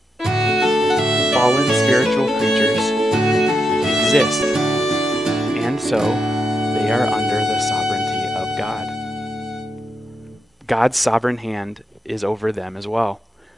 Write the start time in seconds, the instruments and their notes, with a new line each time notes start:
0.20 fiddle E4
0.24 steel-string acoustic guitar D2 A2 D3 A3 D4 F#4, fiddle F#4
0.46 steel-string acoustic guitar D3 A3 D4 F#4
0.60 steel-string acoustic guitar D3 A3 D4 F#4, fiddle A4
0.81 steel-string acoustic guitar D3 A3 D4 F#4
0.91 fiddle F#5
0.96 steel-string acoustic guitar D2 A2 D3 A3 D4 F#4, fiddle E5
1.17 steel-string acoustic guitar D3 A3 D4 F#4
1.32 steel-string acoustic guitar D3 A3 D4 F#4, fiddle D5
1.53 steel-string acoustic guitar D3 A3 D4 F#4
1.66 steel-string acoustic guitar A2 A3 C#4 E4 A4, fiddle C#5
1.88 steel-string acoustic guitar C#4 E4 A4
2.02 steel-string acoustic guitar A3 C#4 E4 A4, fiddle B4
2.26 steel-string acoustic guitar C#4 E4 A4, fiddle A4
2.39 steel-string acoustic guitar A2 A3 C#4 E4 A4, fiddle C#5
2.61 steel-string acoustic guitar C#4 E4 A4
2.74 steel-string acoustic guitar A3 C#4 E4 A4, fiddle A4
2.97 steel-string acoustic guitar C#4 E4 A4
3.11 steel-string acoustic guitar D2 A2 D3 A3 D4 F#4, fiddle F#4
3.33 steel-string acoustic guitar D3 A3 D4 F#4
3.46 steel-string acoustic guitar D3 A3 D4 F#4, fiddle A4
3.69 steel-string acoustic guitar D3 A3 D4 F#4
3.82 steel-string acoustic guitar D2 A2 D3 A3 D4 F#4, fiddle E5
4.04 steel-string acoustic guitar D3 A3 D4 F#4
4.19 steel-string acoustic guitar D3 A3 D4 F#4, fiddle D5
4.40 steel-string acoustic guitar D3 A3 D4 F#4, fiddle C#5
4.53 steel-string acoustic guitar D2 A2 D3 D4 E4 F#4, fiddle D5
4.76 steel-string acoustic guitar D3 D4 E4 F#4
4.90 steel-string acoustic guitar D3 D4 E4 F#4
5.12 steel-string acoustic guitar D3 D4 E4 F#4
5.25 steel-string acoustic guitar D2 A2 D3 D4 E4 F#4
5.46 steel-string acoustic guitar D3 D4 E4 F#4
5.61 steel-string acoustic guitar D3 D4 E4 F#4
5.83 steel-string acoustic guitar D3 D4 E4 F#4
5.94 steel-string acoustic guitar D2 A2, fiddle F#5
5.99 steel-string acoustic guitar D3 D4 E4
6.05 steel-string acoustic guitar F#4